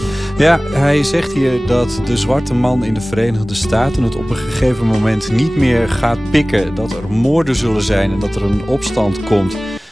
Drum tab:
HH |------|------|xxxxxx|xxxxxx|
SD |------|------|---r--|---r--|
BD |------|------|o-o---|o----o|

HH |xxxxxx|
SD |---r--|
BD |o-o---|